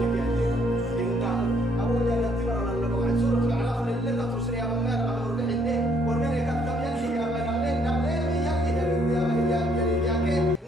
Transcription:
0.00 5.36 A#1 medium
0.00 5.42 A#2 medium
0.00 5.42 A#3 medium
0.00 10.55 A#3 medium
0.00 7.68 C#4 medium
0.00 6.83 A#4 medium
0.00 10.55 A#4 medium
0.00 5.42 C5 medium
5.41 10.55 D#2 medium
5.41 10.55 D#3 medium
5.41 10.55 F5 medium
6.03 10.55 A#3 medium
7.00 10.55 C#5 medium
7.23 10.55 F4 medium
8.13 10.55 F#4 medium

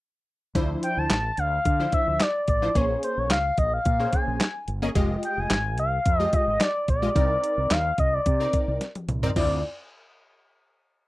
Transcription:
0.55 0.75 D2 loud
0.55 1.15 F3 medium
0.55 1.15 D4 medium
0.55 1.15 E4 medium
0.55 1.15 C5 loud
0.55 kick loud
0.55 closed hi-hat medium
0.83 0.99 G5 loud
0.83 closed hi-hat medium
0.97 1.07 D2 medium
0.97 1.40 A5 loud
1.10 1.30 A1 medium
1.10 snare loud
1.10 clap loud
1.10 closed hi-hat medium
1.37 1.57 D2 medium
1.37 1.93 F5 loud
1.37 closed hi-hat medium
1.65 1.85 D3 loud
1.65 kick loud
1.65 closed hi-hat medium
1.80 2.24 F3 medium
1.80 2.24 D4 medium
1.80 2.24 E4 medium
1.80 2.24 C5 medium
1.92 2.07 E5 medium
1.92 kick loud
1.92 closed hi-hat medium
2.08 2.17 D2 medium
2.08 2.23 E5 medium
2.20 2.48 D5 loud
2.20 snare loud
2.20 clap medium
2.20 closed hi-hat medium
2.48 2.68 A1 medium
2.48 2.78 D5 loud
2.48 kick loud
2.48 closed hi-hat medium
2.62 2.69 F3 medium
2.62 2.69 D4 medium
2.62 2.70 E4 medium
2.62 2.70 C5 medium
2.75 2.95 A#1 loud
2.75 3.35 A#3 medium
2.75 3.35 C#4 medium
2.75 3.35 G#4 medium
2.75 3.35 C5 medium
2.75 3.03 C#5 medium
2.75 kick loud
2.75 closed hi-hat medium
3.03 3.20 C5 medium
3.03 closed hi-hat medium
3.17 3.30 A#1 medium
3.17 3.31 C#5 medium
3.30 3.50 C#2 loud
3.30 3.57 F5 loud
3.30 snare loud
3.30 clap loud
3.30 closed hi-hat loud
3.58 3.78 A#1 loud
3.58 3.72 D#5 medium
3.58 kick medium
3.58 closed hi-hat medium
3.74 4.16 F5 loud
3.85 4.05 A#2 loud
3.85 kick loud
3.85 closed hi-hat medium
4.00 4.44 A#3 medium
4.00 4.44 C#4 medium
4.00 4.44 G#4 medium
4.00 4.44 C5 medium
4.13 4.69 G#5 medium
4.13 kick loud
4.13 closed hi-hat medium
4.28 4.37 A#1 medium
4.40 snare loud
4.40 clap medium
4.40 closed hi-hat medium
4.68 4.88 G1 medium
4.68 closed hi-hat medium
4.82 4.89 A#3 loud
4.82 4.90 C#4 medium
4.82 4.90 G#4 medium
4.82 4.90 D#5 loud
4.95 5.15 F1 loud
4.95 5.55 G#3 loud
4.95 5.55 F4 medium
4.95 5.55 G4 medium
4.95 5.55 D#5 loud
4.95 kick loud
4.95 closed hi-hat medium
5.23 5.41 G5 loud
5.23 closed hi-hat medium
5.38 5.47 F1 medium
5.38 5.79 G#5 loud
5.50 5.78 G#1 loud
5.50 snare loud
5.50 clap loud
5.50 closed hi-hat medium
5.78 5.98 C2 medium
5.78 6.19 F5 loud
5.78 closed hi-hat medium
6.06 6.25 F2 loud
6.06 kick loud
6.06 closed hi-hat medium
6.19 6.64 G#3 medium
6.19 6.64 F4 medium
6.19 6.64 G4 medium
6.19 6.34 D#5 loud
6.19 6.64 D#5 medium
6.33 6.48 D#5 medium
6.33 kick loud
6.33 closed hi-hat medium
6.48 6.57 G#1 medium
6.48 6.63 D#5 medium
6.60 6.89 D5 medium
6.60 snare loud
6.60 clap medium
6.60 closed hi-hat medium
6.88 7.08 A#1 medium
6.88 7.73 D5 loud
6.88 kick loud
6.88 closed hi-hat medium
7.02 7.09 G#3 medium
7.02 7.10 F4 medium
7.02 7.10 G4 medium
7.02 7.10 D#5 medium
7.15 7.35 C2 loud
7.15 7.75 C4 medium
7.15 7.75 D#4 medium
7.15 7.75 A#4 medium
7.15 7.75 D5 medium
7.15 kick loud
7.15 closed hi-hat medium
7.44 closed hi-hat medium
7.58 7.67 C2 medium
7.71 7.90 D#2 medium
7.71 7.99 F5 loud
7.71 snare loud
7.71 clap loud
7.71 closed hi-hat loud
7.98 8.18 C2 medium
7.98 8.15 D#5 medium
7.98 kick medium
7.98 closed hi-hat medium
8.14 8.81 D5 medium
8.26 8.46 C3 loud
8.26 kick loud
8.26 closed hi-hat loud
8.40 8.84 C4 medium
8.40 8.84 D#4 medium
8.40 8.84 A#4 medium
8.40 8.84 D5 medium
8.53 kick loud
8.53 closed hi-hat medium
8.68 8.77 C2 medium
8.81 snare medium
8.81 closed hi-hat medium
8.95 closed hi-hat medium
8.95 high tom medium
9.08 9.28 C2 medium
9.08 closed hi-hat medium
9.08 mid tom medium
9.23 9.30 C4 loud
9.23 9.30 D#4 medium
9.23 9.30 A#4 medium
9.23 9.30 D5 loud
9.23 floor tom medium
9.36 9.62 D2 medium
9.36 9.62 C4 medium
9.36 9.62 E4 medium
9.36 9.62 F4 medium
9.36 9.62 D5 medium
9.36 kick loud
9.36 crash medium

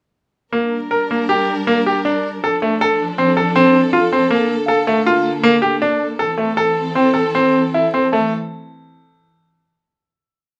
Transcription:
0.52 2.41 G3 medium
0.52 0.76 A#3 medium
0.52 2.39 D4 medium
0.52 2.40 A#4 medium
0.91 1.03 A#4 medium
1.11 1.22 A#3 medium
1.29 1.52 G4 medium
1.67 1.79 A#3 medium
1.86 1.98 G4 medium
2.05 2.28 D4 medium
2.40 4.27 F3 medium
2.40 4.27 D4 medium
2.40 6.15 A4 medium
2.40 2.55 A4 medium
2.62 2.73 A3 medium
2.81 3.04 A4 medium
3.18 3.29 C4 medium
3.37 3.48 A4 medium
3.56 3.78 C4 medium
3.93 4.04 F4 medium
4.12 4.24 C4 medium
4.31 6.17 D3 medium
4.31 4.53 A#3 medium
4.31 6.17 A#3 medium
4.66 4.80 A4 medium
4.66 5.62 F5 medium
4.87 4.98 A3 medium
5.06 5.29 F4 medium
5.44 5.55 A#3 medium
5.62 5.73 G4 medium
5.82 6.04 D4 medium
6.19 8.11 E3 medium
6.19 8.11 C4 medium
6.19 6.31 A4 medium
6.19 8.11 A4 medium
6.38 6.49 A3 medium
6.57 6.80 A4 medium
6.95 7.07 C4 medium
6.95 7.94 G5 soft
7.14 7.26 A4 medium
7.35 7.58 C4 medium
7.74 7.86 E4 medium
7.94 8.05 C4 medium
8.12 8.30 E3 medium
8.12 8.31 A3 medium
8.12 8.30 C4 soft
8.12 8.30 A4 medium
8.12 9.99 A5 soft

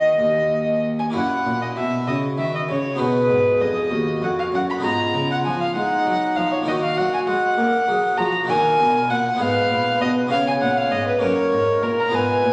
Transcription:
0.00 0.15 D#3 medium
0.00 0.17 D#3 medium
0.00 1.08 A#3 soft
0.00 1.09 D#4 medium
0.00 1.10 F#4 medium
0.00 0.80 D#5 medium
0.00 0.83 D#5 medium
0.19 1.13 D#2 medium
0.19 1.11 D#2 soft
0.99 1.05 G#5 medium
1.10 1.73 A#3 soft
1.10 2.94 E4 soft
1.10 2.95 F#4 soft
1.14 1.43 F#2 medium
1.14 1.43 F#2 soft
1.14 1.60 F#5 medium
1.45 1.74 A#2 medium
1.45 1.74 A#2 soft
1.62 1.68 D#5 medium
1.76 2.05 B2 medium
1.76 2.04 B2 soft
1.76 2.07 E5 medium
2.07 2.36 C#3 medium
2.07 2.35 C#3 soft
2.07 2.96 F#4 medium
2.07 2.16 D#5 medium
2.38 2.66 D#3 soft
2.38 2.67 D#3 soft
2.38 2.53 E5 medium
2.55 2.61 D#5 medium
2.69 2.96 C#3 soft
2.69 2.98 C#3 medium
2.69 3.01 C#5 medium
2.95 4.78 B3 soft
2.95 4.78 D#4 soft
2.95 4.79 F#4 soft
2.95 3.92 G#4 medium
2.99 3.27 B2 soft
2.99 3.28 B2 medium
2.99 3.63 B4 medium
3.29 3.57 G#2 soft
3.29 3.58 G#2 medium
3.60 3.89 F2 medium
3.60 3.88 F2 soft
3.60 4.22 D#5 medium
3.90 4.20 D#2 medium
3.90 4.19 D#2 soft
3.90 4.85 F#4 medium
4.21 4.50 F2 medium
4.21 4.50 F2 soft
4.21 4.29 F#5 medium
4.39 4.45 F5 medium
4.52 4.81 F#2 medium
4.52 4.80 F#2 soft
4.52 4.60 F#5 medium
4.70 4.76 B5 medium
4.79 6.61 B3 soft
4.79 6.62 D#4 soft
4.79 6.62 G#4 soft
4.83 5.11 G#2 soft
4.83 5.12 G#2 medium
4.83 5.76 F4 medium
4.83 5.29 A#5 medium
5.14 5.43 C#3 medium
5.14 5.42 C#3 soft
5.31 5.37 F#5 medium
5.44 5.74 F3 medium
5.44 5.73 F3 soft
5.44 5.60 G#5 medium
5.61 5.74 F5 medium
5.75 6.04 G#3 medium
5.75 6.03 G#3 soft
5.75 6.66 D#4 medium
5.75 6.37 F#5 medium
6.06 6.35 F#3 medium
6.06 6.34 F#3 soft
6.36 6.65 F3 medium
6.36 6.65 F3 soft
6.36 6.51 F5 medium
6.52 6.58 C#5 medium
6.62 7.24 A#3 soft
6.62 8.44 D#4 soft
6.62 8.44 F#4 soft
6.62 7.56 F#4 medium
6.67 6.95 D#3 medium
6.67 6.96 D#3 medium
6.67 6.74 D#5 medium
6.83 6.98 F5 medium
6.97 7.25 F#3 medium
6.97 7.26 F#3 medium
6.97 7.13 F#5 medium
7.14 7.20 G#5 medium
7.27 7.56 G#3 medium
7.27 7.55 G#3 medium
7.27 8.19 F#5 medium
7.57 7.86 A#3 medium
7.57 7.85 A#3 soft
7.57 7.87 A#4 medium
7.88 8.16 F#3 medium
7.88 8.20 G#4 medium
8.18 8.47 F3 medium
8.18 8.46 F3 medium
8.18 8.48 F#4 medium
8.18 8.33 A#5 medium
8.44 8.76 A#3 soft
8.44 9.36 D#4 soft
8.44 9.36 F#4 medium
8.48 8.76 D#3 medium
8.48 8.77 D#3 medium
8.48 9.11 A#4 medium
8.48 9.12 G#5 loud
8.79 9.08 B2 medium
8.79 9.07 B2 medium
9.09 9.37 A#2 medium
9.09 9.38 A#2 medium
9.09 9.42 F#5 medium
9.36 9.68 G#2 medium
9.36 10.26 B3 soft
9.36 10.27 D#4 soft
9.36 10.28 G#4 soft
9.40 9.68 G#2 soft
9.40 10.27 B4 medium
9.40 10.01 F5 loud
9.69 9.98 A#2 medium
9.69 9.98 A#2 soft
10.00 10.29 B2 medium
10.00 10.28 B2 medium
10.00 10.09 D#5 medium
10.27 10.58 C#3 medium
10.27 11.17 B3 soft
10.27 11.18 C#4 soft
10.27 11.18 G#4 soft
10.31 10.58 C#3 medium
10.31 11.20 C#5 medium
10.31 10.46 F5 loud
10.48 10.54 G#5 medium
10.61 10.89 A#2 medium
10.61 10.79 F#5 medium
10.77 10.93 F5 medium
10.91 11.19 G#2 medium
10.91 11.07 D#5 medium
11.07 11.21 B4 medium
11.19 11.50 F#2 medium
11.19 11.49 A#3 soft
11.19 11.50 C#4 soft
11.19 12.11 A#4 medium
11.19 12.10 A#4 soft
11.19 11.84 C#5 medium
11.23 11.50 F#2 soft
11.52 11.80 G#2 medium
11.82 12.10 A#2 medium
11.82 12.01 A#4 medium
11.99 12.16 A#5 medium
12.09 12.53 B3 soft
12.09 12.53 F4 soft
12.09 12.53 G#4 soft
12.13 12.42 G#2 medium
12.13 12.41 G#2 soft
12.13 12.53 B4 medium
12.13 12.53 G#5 medium
12.43 12.53 A#2 medium
12.43 12.53 A#2 soft

